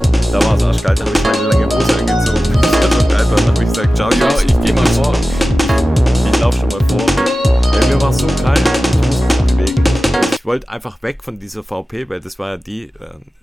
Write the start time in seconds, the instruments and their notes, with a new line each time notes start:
Already playing: ambient pad G#4
0.04 detuned saw bass A#1, ambient pad A#3 C#4 E4, kick, closed hi-hat
0.14 snare
0.22 open hi-hat
0.41 snare, closed hi-hat
0.51 kick
0.60 closed hi-hat
0.78 closed hi-hat
0.88 kick
0.96 detuned saw bass A#1, closed hi-hat
1.06 snare
1.15 detuned saw bass E1, snare, closed hi-hat
1.25 tine electric piano A#3 E4 G#4 C#5, closed hi-hat
1.33 digital synth lead C#5, snare, closed hi-hat
1.52 detuned saw bass A#1, kick, closed hi-hat
1.71 digital synth lead D#5, closed hi-hat
1.80 snare
1.89 snare, closed hi-hat
1.99 closed hi-hat
2.08 digital synth lead F#5, closed hi-hat
2.26 detuned saw bass E1, closed hi-hat
2.36 snare
2.45 closed hi-hat
2.54 digital synth lead D#5, kick
2.63 detuned saw bass A#1, snare, closed hi-hat
2.73 tine electric piano A#3 E4 G#4 C#5, snare, closed hi-hat
2.82 snare, closed hi-hat
2.91 snare, closed hi-hat
3.00 detuned saw bass A#1, kick, closed hi-hat
3.10 snare
3.19 open hi-hat
3.37 snare, closed hi-hat
3.47 kick
3.56 closed hi-hat
3.74 closed hi-hat
3.84 kick
3.93 detuned saw bass A#1
4.11 detuned saw bass E1, snare, closed hi-hat
4.21 tine electric piano A#3 E4 G#4 C#5, closed hi-hat
4.30 snare, closed hi-hat
4.49 detuned saw bass A#1, kick, closed hi-hat
4.67 closed hi-hat
4.77 snare
4.86 snare, closed hi-hat
4.95 closed hi-hat
5.04 closed hi-hat
5.14 snare
5.22 detuned saw bass E1, open hi-hat
5.41 snare, closed hi-hat
5.51 kick
5.59 snare, closed hi-hat
5.69 tine electric piano A#3 E4 G#4 C#5, kick
5.78 detuned saw bass D#2, closed hi-hat
5.96 detuned saw bass B1, ambient pad B3 F#4 A#4, kick, closed hi-hat
6.06 snare
6.15 open hi-hat
6.33 snare, closed hi-hat
6.43 kick
6.52 closed hi-hat
6.71 closed hi-hat
6.80 kick
6.89 detuned saw bass B1, closed hi-hat
6.99 snare
7.07 detuned saw bass F#1, snare, closed hi-hat
7.17 tine electric piano B3 F#4 A#4 C#5, closed hi-hat
7.26 digital synth lead C#5, snare, closed hi-hat
7.45 detuned saw bass B1, kick, closed hi-hat
7.63 digital synth lead D#5, closed hi-hat
7.73 snare
7.82 snare, closed hi-hat
7.92 closed hi-hat
8.00 closed hi-hat
8.19 detuned saw bass F#1, closed hi-hat
8.29 snare
8.37 closed hi-hat
8.47 kick
8.56 detuned saw bass B1, snare, closed hi-hat
8.66 tine electric piano B3 F#4 A#4 C#5, snare, closed hi-hat
8.74 snare, closed hi-hat
8.84 snare, closed hi-hat
8.93 detuned saw bass B1, ambient pad G#4, kick, closed hi-hat
9.03 snare
9.12 open hi-hat
9.30 snare, closed hi-hat
9.40 kick
9.48 closed hi-hat
9.67 closed hi-hat
9.77 kick
9.86 detuned saw bass B1, snare, closed hi-hat
9.95 snare
10.04 detuned saw bass F#1, snare, closed hi-hat
10.14 tine electric piano B3 F#4 A#4 C#5, closed hi-hat
10.23 snare, closed hi-hat
10.32 snare, closed hi-hat